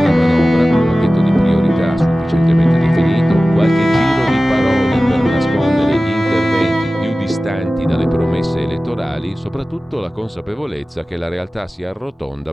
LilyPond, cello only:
\new Staff \with { instrumentName = "Cello" } { \time 6/8 \key e \minor \tempo 4. = 59 b4 a8 g4 fis8 | e2~ e8 e'8~ | e'8 c'4 b8 c'8 d'8 | e'2 r4 |
r2. | r2. | }